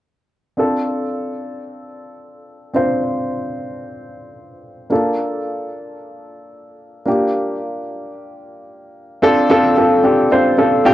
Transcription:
0, 0, Header, 1, 2, 480
1, 0, Start_track
1, 0, Key_signature, -1, "minor"
1, 0, Tempo, 540541
1, 512, Time_signature, 4, 2, 24, 8
1, 9711, End_track
2, 0, Start_track
2, 0, Title_t, "Grand piano"
2, 0, Program_c, 0, 0
2, 506, Note_on_c, 0, 60, 62
2, 512, Note_on_c, 0, 62, 58
2, 520, Note_on_c, 0, 65, 51
2, 527, Note_on_c, 0, 69, 67
2, 663, Control_c, 0, 64, 127
2, 2394, Note_off_c, 0, 60, 0
2, 2397, Note_off_c, 0, 62, 0
2, 2401, Note_off_c, 0, 65, 0
2, 2404, Note_off_c, 0, 69, 0
2, 2430, Note_on_c, 0, 60, 62
2, 2437, Note_on_c, 0, 62, 56
2, 2444, Note_on_c, 0, 65, 57
2, 2450, Note_on_c, 0, 72, 68
2, 4316, Note_off_c, 0, 60, 0
2, 4319, Note_off_c, 0, 62, 0
2, 4323, Note_off_c, 0, 65, 0
2, 4326, Note_off_c, 0, 72, 0
2, 4349, Note_on_c, 0, 58, 64
2, 4357, Note_on_c, 0, 62, 55
2, 4365, Note_on_c, 0, 65, 54
2, 4366, Control_c, 0, 64, 0
2, 4370, Note_on_c, 0, 69, 67
2, 4538, Control_c, 0, 64, 127
2, 6236, Note_off_c, 0, 58, 0
2, 6239, Note_off_c, 0, 62, 0
2, 6243, Note_off_c, 0, 65, 0
2, 6246, Note_off_c, 0, 69, 0
2, 6265, Note_on_c, 0, 58, 65
2, 6270, Note_on_c, 0, 62, 60
2, 6279, Note_on_c, 0, 65, 57
2, 6285, Control_c, 0, 64, 0
2, 6287, Note_on_c, 0, 67, 68
2, 6441, Control_c, 0, 64, 127
2, 8153, Note_off_c, 0, 58, 0
2, 8156, Note_off_c, 0, 62, 0
2, 8160, Note_off_c, 0, 65, 0
2, 8165, Note_off_c, 0, 67, 0
2, 8189, Note_on_c, 0, 60, 101
2, 8193, Note_on_c, 0, 62, 95
2, 8197, Note_on_c, 0, 65, 91
2, 8199, Note_on_c, 0, 69, 115
2, 8205, Control_c, 0, 64, 0
2, 8348, Control_c, 0, 64, 127
2, 8390, Note_off_c, 0, 60, 0
2, 8392, Note_off_c, 0, 62, 0
2, 8394, Note_off_c, 0, 65, 0
2, 8395, Note_off_c, 0, 69, 0
2, 8433, Note_on_c, 0, 60, 111
2, 8438, Note_on_c, 0, 62, 100
2, 8440, Note_on_c, 0, 65, 102
2, 8444, Note_on_c, 0, 69, 115
2, 8632, Note_off_c, 0, 60, 0
2, 8634, Note_off_c, 0, 62, 0
2, 8636, Note_off_c, 0, 65, 0
2, 8638, Note_off_c, 0, 69, 0
2, 8675, Note_on_c, 0, 60, 82
2, 8679, Note_on_c, 0, 62, 75
2, 8682, Note_on_c, 0, 65, 77
2, 8685, Note_on_c, 0, 69, 90
2, 8873, Note_off_c, 0, 60, 0
2, 8875, Note_off_c, 0, 62, 0
2, 8877, Note_off_c, 0, 65, 0
2, 8878, Note_off_c, 0, 69, 0
2, 8910, Note_on_c, 0, 60, 83
2, 8914, Note_on_c, 0, 62, 79
2, 8919, Note_on_c, 0, 65, 71
2, 8923, Note_on_c, 0, 67, 89
2, 9111, Note_off_c, 0, 60, 0
2, 9113, Note_off_c, 0, 62, 0
2, 9115, Note_off_c, 0, 65, 0
2, 9117, Note_off_c, 0, 67, 0
2, 9153, Note_on_c, 0, 60, 83
2, 9157, Note_on_c, 0, 62, 77
2, 9160, Note_on_c, 0, 65, 74
2, 9166, Note_on_c, 0, 72, 89
2, 9352, Note_off_c, 0, 60, 0
2, 9354, Note_off_c, 0, 62, 0
2, 9356, Note_off_c, 0, 65, 0
2, 9359, Note_off_c, 0, 72, 0
2, 9392, Note_on_c, 0, 60, 82
2, 9396, Note_on_c, 0, 62, 75
2, 9398, Note_on_c, 0, 65, 78
2, 9400, Note_on_c, 0, 69, 91
2, 9592, Note_off_c, 0, 60, 0
2, 9594, Note_off_c, 0, 62, 0
2, 9595, Note_off_c, 0, 65, 0
2, 9596, Note_off_c, 0, 69, 0
2, 9636, Note_on_c, 0, 60, 106
2, 9636, Note_on_c, 0, 62, 101
2, 9639, Note_on_c, 0, 65, 99
2, 9644, Note_on_c, 0, 67, 125
2, 9711, Note_off_c, 0, 60, 0
2, 9711, Note_off_c, 0, 62, 0
2, 9711, Note_off_c, 0, 65, 0
2, 9711, Note_off_c, 0, 67, 0
2, 9711, End_track
0, 0, End_of_file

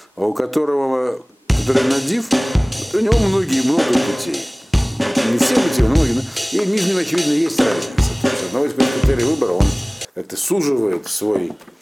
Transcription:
0, 0, Header, 1, 2, 480
1, 0, Start_track
1, 0, Tempo, 810811
1, 887, Time_signature, 4, 2, 24, 8
1, 5950, End_track
2, 0, Start_track
2, 0, Title_t, "Drums"
2, 886, Note_on_c, 9, 46, 67
2, 888, Note_on_c, 9, 36, 85
2, 945, Note_off_c, 9, 46, 0
2, 947, Note_off_c, 9, 36, 0
2, 1036, Note_on_c, 9, 38, 40
2, 1095, Note_off_c, 9, 38, 0
2, 1128, Note_on_c, 9, 46, 57
2, 1187, Note_off_c, 9, 46, 0
2, 1367, Note_on_c, 9, 46, 66
2, 1376, Note_on_c, 9, 38, 96
2, 1426, Note_off_c, 9, 46, 0
2, 1435, Note_off_c, 9, 38, 0
2, 1511, Note_on_c, 9, 36, 78
2, 1570, Note_off_c, 9, 36, 0
2, 1610, Note_on_c, 9, 46, 62
2, 1669, Note_off_c, 9, 46, 0
2, 1846, Note_on_c, 9, 36, 81
2, 1850, Note_on_c, 9, 46, 74
2, 1906, Note_off_c, 9, 36, 0
2, 1909, Note_off_c, 9, 46, 0
2, 2086, Note_on_c, 9, 46, 57
2, 2145, Note_off_c, 9, 46, 0
2, 2235, Note_on_c, 9, 38, 36
2, 2294, Note_off_c, 9, 38, 0
2, 2327, Note_on_c, 9, 46, 72
2, 2339, Note_on_c, 9, 38, 93
2, 2386, Note_off_c, 9, 46, 0
2, 2398, Note_off_c, 9, 38, 0
2, 2568, Note_on_c, 9, 46, 59
2, 2627, Note_off_c, 9, 46, 0
2, 2804, Note_on_c, 9, 36, 86
2, 2804, Note_on_c, 9, 46, 75
2, 2863, Note_off_c, 9, 36, 0
2, 2863, Note_off_c, 9, 46, 0
2, 2959, Note_on_c, 9, 38, 34
2, 3018, Note_off_c, 9, 38, 0
2, 3049, Note_on_c, 9, 46, 53
2, 3058, Note_on_c, 9, 38, 43
2, 3108, Note_off_c, 9, 46, 0
2, 3117, Note_off_c, 9, 38, 0
2, 3200, Note_on_c, 9, 38, 51
2, 3259, Note_off_c, 9, 38, 0
2, 3286, Note_on_c, 9, 46, 66
2, 3296, Note_on_c, 9, 38, 105
2, 3345, Note_off_c, 9, 46, 0
2, 3355, Note_off_c, 9, 38, 0
2, 3430, Note_on_c, 9, 36, 78
2, 3489, Note_off_c, 9, 36, 0
2, 3524, Note_on_c, 9, 36, 76
2, 3526, Note_on_c, 9, 46, 66
2, 3584, Note_off_c, 9, 36, 0
2, 3585, Note_off_c, 9, 46, 0
2, 3767, Note_on_c, 9, 46, 69
2, 3826, Note_off_c, 9, 46, 0
2, 4010, Note_on_c, 9, 46, 59
2, 4069, Note_off_c, 9, 46, 0
2, 4250, Note_on_c, 9, 46, 74
2, 4309, Note_off_c, 9, 46, 0
2, 4489, Note_on_c, 9, 46, 58
2, 4493, Note_on_c, 9, 38, 90
2, 4548, Note_off_c, 9, 46, 0
2, 4552, Note_off_c, 9, 38, 0
2, 4629, Note_on_c, 9, 42, 39
2, 4689, Note_off_c, 9, 42, 0
2, 4726, Note_on_c, 9, 36, 92
2, 4729, Note_on_c, 9, 46, 74
2, 4786, Note_off_c, 9, 36, 0
2, 4788, Note_off_c, 9, 46, 0
2, 4878, Note_on_c, 9, 38, 41
2, 4937, Note_off_c, 9, 38, 0
2, 4967, Note_on_c, 9, 46, 50
2, 5026, Note_off_c, 9, 46, 0
2, 5211, Note_on_c, 9, 46, 76
2, 5212, Note_on_c, 9, 38, 102
2, 5270, Note_off_c, 9, 46, 0
2, 5271, Note_off_c, 9, 38, 0
2, 5349, Note_on_c, 9, 36, 69
2, 5408, Note_off_c, 9, 36, 0
2, 5442, Note_on_c, 9, 46, 56
2, 5502, Note_off_c, 9, 46, 0
2, 5686, Note_on_c, 9, 36, 84
2, 5691, Note_on_c, 9, 46, 70
2, 5745, Note_off_c, 9, 36, 0
2, 5750, Note_off_c, 9, 46, 0
2, 5926, Note_on_c, 9, 46, 55
2, 5950, Note_off_c, 9, 46, 0
2, 5950, End_track
0, 0, End_of_file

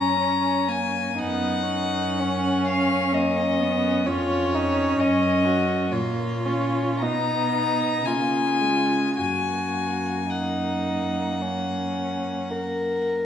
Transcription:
0, 0, Header, 1, 5, 480
1, 0, Start_track
1, 0, Key_signature, 6, "major"
1, 0, Tempo, 1000000
1, 571, Time_signature, 4, 2, 24, 8
1, 1051, Tempo, 934579
1, 2971, Tempo, 1071429
1, 3931, Tempo, 1117318
1, 5371, Tempo, 1090909
1, 6175, End_track
2, 0, Start_track
2, 0, Title_t, "Violin"
2, 0, Program_c, 0, 40
2, 0, Note_on_c, 0, 82, 65
2, 330, Note_on_c, 0, 80, 59
2, 338, Note_off_c, 0, 82, 0
2, 570, Note_on_c, 0, 78, 67
2, 577, Note_off_c, 0, 80, 0
2, 1297, Note_off_c, 0, 78, 0
2, 1299, Note_on_c, 0, 77, 64
2, 1538, Note_on_c, 0, 75, 66
2, 1545, Note_off_c, 0, 77, 0
2, 2013, Note_on_c, 0, 73, 70
2, 2021, Note_off_c, 0, 75, 0
2, 2494, Note_on_c, 0, 75, 75
2, 2501, Note_off_c, 0, 73, 0
2, 2967, Note_on_c, 0, 73, 54
2, 2974, Note_off_c, 0, 75, 0
2, 3456, Note_off_c, 0, 73, 0
2, 3458, Note_on_c, 0, 82, 65
2, 3926, Note_on_c, 0, 80, 67
2, 3932, Note_off_c, 0, 82, 0
2, 4398, Note_off_c, 0, 80, 0
2, 4400, Note_on_c, 0, 80, 51
2, 4888, Note_on_c, 0, 78, 37
2, 4895, Note_off_c, 0, 80, 0
2, 6088, Note_off_c, 0, 78, 0
2, 6175, End_track
3, 0, Start_track
3, 0, Title_t, "Violin"
3, 0, Program_c, 1, 40
3, 0, Note_on_c, 1, 61, 38
3, 567, Note_off_c, 1, 61, 0
3, 569, Note_on_c, 1, 63, 42
3, 1055, Note_on_c, 1, 61, 43
3, 1062, Note_off_c, 1, 63, 0
3, 2018, Note_off_c, 1, 61, 0
3, 2020, Note_on_c, 1, 65, 54
3, 2260, Note_on_c, 1, 63, 49
3, 2268, Note_off_c, 1, 65, 0
3, 2494, Note_on_c, 1, 61, 51
3, 2502, Note_off_c, 1, 63, 0
3, 2724, Note_on_c, 1, 66, 45
3, 2732, Note_off_c, 1, 61, 0
3, 2967, Note_on_c, 1, 65, 41
3, 2974, Note_off_c, 1, 66, 0
3, 3460, Note_on_c, 1, 63, 42
3, 3467, Note_off_c, 1, 65, 0
3, 3690, Note_off_c, 1, 63, 0
3, 3692, Note_on_c, 1, 63, 45
3, 3930, Note_on_c, 1, 65, 36
3, 3937, Note_off_c, 1, 63, 0
3, 4402, Note_off_c, 1, 65, 0
3, 4404, Note_on_c, 1, 66, 33
3, 4837, Note_off_c, 1, 66, 0
3, 4891, Note_on_c, 1, 63, 39
3, 5369, Note_on_c, 1, 61, 33
3, 5376, Note_off_c, 1, 63, 0
3, 5848, Note_on_c, 1, 70, 34
3, 5854, Note_off_c, 1, 61, 0
3, 6175, Note_off_c, 1, 70, 0
3, 6175, End_track
4, 0, Start_track
4, 0, Title_t, "Viola"
4, 0, Program_c, 2, 41
4, 0, Note_on_c, 2, 61, 43
4, 87, Note_off_c, 2, 61, 0
4, 93, Note_on_c, 2, 61, 42
4, 328, Note_on_c, 2, 58, 45
4, 335, Note_off_c, 2, 61, 0
4, 571, Note_on_c, 2, 59, 50
4, 578, Note_off_c, 2, 58, 0
4, 805, Note_off_c, 2, 59, 0
4, 808, Note_on_c, 2, 61, 52
4, 1530, Note_on_c, 2, 58, 49
4, 1538, Note_off_c, 2, 61, 0
4, 1774, Note_on_c, 2, 59, 52
4, 1782, Note_off_c, 2, 58, 0
4, 2017, Note_on_c, 2, 61, 47
4, 2024, Note_off_c, 2, 59, 0
4, 2961, Note_off_c, 2, 61, 0
4, 2964, Note_on_c, 2, 58, 44
4, 3206, Note_on_c, 2, 61, 45
4, 3213, Note_off_c, 2, 58, 0
4, 3462, Note_on_c, 2, 59, 45
4, 3469, Note_off_c, 2, 61, 0
4, 3931, Note_on_c, 2, 58, 38
4, 3937, Note_off_c, 2, 59, 0
4, 4162, Note_on_c, 2, 56, 36
4, 4169, Note_off_c, 2, 58, 0
4, 4406, Note_on_c, 2, 58, 37
4, 4412, Note_off_c, 2, 56, 0
4, 6175, Note_off_c, 2, 58, 0
4, 6175, End_track
5, 0, Start_track
5, 0, Title_t, "Cello"
5, 0, Program_c, 3, 42
5, 0, Note_on_c, 3, 42, 45
5, 551, Note_off_c, 3, 42, 0
5, 573, Note_on_c, 3, 42, 51
5, 2017, Note_on_c, 3, 41, 47
5, 2025, Note_off_c, 3, 42, 0
5, 2493, Note_off_c, 3, 41, 0
5, 2498, Note_on_c, 3, 42, 55
5, 2970, Note_on_c, 3, 46, 44
5, 2977, Note_off_c, 3, 42, 0
5, 3461, Note_on_c, 3, 47, 45
5, 3468, Note_off_c, 3, 46, 0
5, 3929, Note_off_c, 3, 47, 0
5, 3931, Note_on_c, 3, 49, 41
5, 4404, Note_on_c, 3, 42, 37
5, 4411, Note_off_c, 3, 49, 0
5, 6175, Note_off_c, 3, 42, 0
5, 6175, End_track
0, 0, End_of_file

